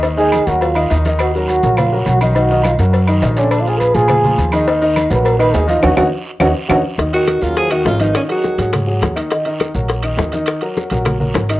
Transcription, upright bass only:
X:1
M:4/4
L:1/8
Q:1/4=207
K:Ebm
V:1 name="Upright bass" clef=bass
E,,3 E,,3 E,,2- | E,,3 B,,,3 C,,2- | C,,3 ^F,,3 ^A,,,2- | ^A,,,3 B,,3 E,,2- |
E,,3 B,,,3 E,,2 | E,, E,, z2 E,, z E,, z | E,,3 E,,3 A,,,2 | z3 A,,3 E,,2 |
z3 B,,,3 E,,2 | z3 B,,,3 A,,,2 |]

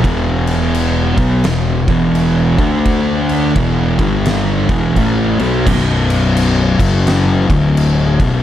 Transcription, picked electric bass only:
X:1
M:4/4
L:1/8
Q:"Swing" 1/4=85
K:Edor
V:1 name="Picked electric bass" clef=bass
E,,,3 B,,, E,,, E,,,2 D,,- | D,,2 E,,, G,,,2 E,,, A,,, B,,, | B,,,,3 F,,,2 D,,,2 B,,,, |]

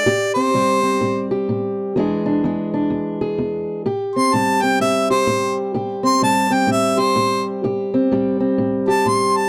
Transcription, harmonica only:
X:1
M:4/4
L:1/8
Q:"Swing" 1/4=127
K:Am
V:1 name="Harmonica"
d c4 z3 | z8 | z c' a g e c2 z | z c' a g e c2 z |
z4 z a c' a |]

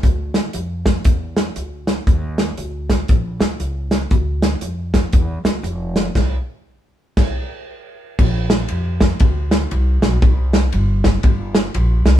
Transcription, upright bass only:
X:1
M:4/4
L:1/8
Q:"Swing" 1/4=118
K:Dm
V:1 name="Upright bass" clef=bass
D,,2 F,,2 E,,2 D,,2 | _E,,2 D,,2 B,,, D,, _D,,2 | D,,2 F,,2 E,, D,, F,,,2 | C,, z3 C,, z3 |
B,,,2 F,,2 D,,2 C,, =B,,, | C,,2 G,,,2 G,,,2 B,,, C,, |]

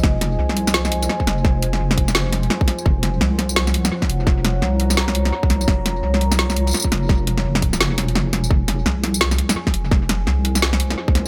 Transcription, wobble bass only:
X:1
M:4/4
L:1/8
Q:"Swing 16ths" 1/4=170
K:Fphr
V:1 name="Wobble bass" clef=bass
F,,,2 C,,4 z F,,,- | F,,,2 F,,,4 z2 | F,,,2 C,,4 z F,,,- | F,,,2 C,,4 z C,, |
F,,,2 C,,4 z F,,,- | F,,,2 F,,,2 F,,,4 | F,,,2 C,,4 z F,,,- | F,,,2 C,,4 z C,, |]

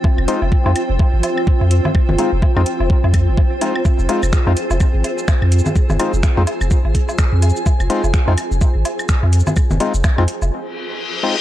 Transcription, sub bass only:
X:1
M:4/4
L:1/16
Q:"Swing 16ths" 1/4=126
K:Fm
V:1 name="Sub bass" clef=bass
z F,,, z F,,, z F,, z F,,, z A,,, z3 F,,2 z | z F,,, z F,,, z F,, z F,,, z F,,2 F,,, z4 | z F,,, z F,,, z F,, z F,,, z A,,, z3 F,,2 z | z F,,, z F,,, z F,, z F,,, z A,,, z3 F,,2 z |
z F,,, z F,,, z F,, z F,,, z A,,, z3 F,,2 z | z F,,, z F,,, z F,, z F,,, z8 |]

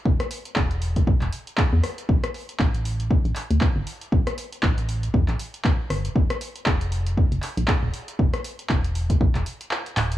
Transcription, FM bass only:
X:1
M:4/4
L:1/16
Q:"Swing 16ths" 1/4=118
K:Ephr
V:1 name="FM bass" clef=bass
E,,, z3 E,,,4 B,,, E,,, z3 E,, z2 | A,,, z3 A,,,4- A,,, A,,, z D,, z G,,, z2 | A,,, z3 A,,,4 E,, A,,, z4 G,,, z | F,,, z3 F,,,4- F,,, F,,, z _B,,, z _E,,, z2 |
E,,, z3 E,,,4 B,,, E,,, z4 D,,, z |]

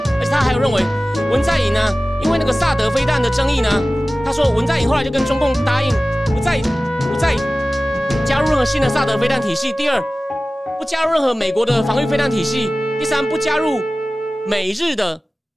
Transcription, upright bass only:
X:1
M:4/4
L:1/16
Q:"Swing 16ths" 1/4=82
K:A
V:1 name="Upright bass" clef=bass
A,,,4 G,,,4 F,,,4 G,,,2 _B,,,2 | B,,,4 F,,,4 _B,,,3 z =C,,2 _A,,,2 | A,,,4 E,,4 C,,3 z A,,,2 G,,,2 | z16 |
z16 |]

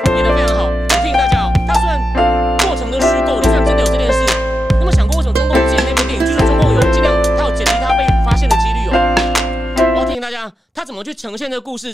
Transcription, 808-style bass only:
X:1
M:4/4
L:1/16
Q:"Swing 16ths" 1/4=71
K:Bblyd
V:1 name="808-style bass" clef=bass
B,,,6 B,,, B,,,8- B,,, | A,,,6 A,,, C,,6- C,, A,,, A,, | A,,,6 A,,, A,,,8- A,,, |]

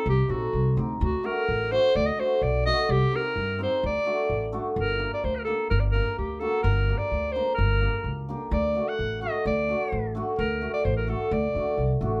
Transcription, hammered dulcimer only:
X:1
M:2/4
L:1/16
Q:1/4=128
K:none
V:1 name="Hammered dulcimer"
z2 [C_EA] z3 [CEG] z | z2 [A,D^F] z3 [A,DF] z | z2 [A,D^F] z3 [A,DF] z | z2 [C_EG] z3 [CEG] z |
z2 [A,D^F] z3 [A,DF] z | z2 [_B,DG] z3 [B,DG] z | z2 [_B,DG] z3 [B,D^F] z | z2 [_B,DG] z3 [B,D_B] z |
z2 [_B,DG] z3 [B,DG] z | z2 [A,D^F] z3 [A,DF] z | z2 [A,D^F] z3 [A,DF] z | z2 [A,D^F] z3 [A,DF] z |
z2 [A,D^F] z3 [A,DF] z |]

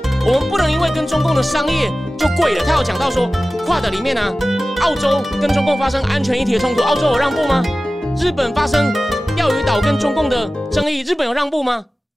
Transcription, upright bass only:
X:1
M:6/8
L:1/16
Q:3/8=111
K:Fdor
V:1 name="Upright bass" clef=bass
C,,4 G,, z C,,6 | C,,4 G,, z C,,6 | F,,2 z2 C,,2 F,,4 F,2 | F,,2 z2 C,,2 F,,4 F,2 |
G,,2 z2 D,,2 G,,4 G,2 | G,,2 z2 D,,2 G,,4 G,2 | F,,2 z2 C,,2 F,,4 F,2 | F,,2 z2 C,,2 F,,4 E,,2 |
A,,2 z2 E,,2 A,,4 A,,2 | A,,2 z2 E,,2 A,,4 G,,2 |]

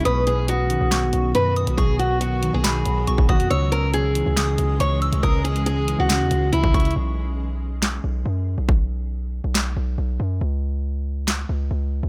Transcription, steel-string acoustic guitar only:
X:1
M:4/4
L:1/16
Q:1/4=139
K:B
V:1 name="Steel-string acoustic guitar"
B2 G2 F8 B2 z2 | G2 F2 F3 G6- G F2 | c2 A2 G8 c2 z2 | A2 G2 G3 F4- F E4 |
z16 | z16 | z16 |]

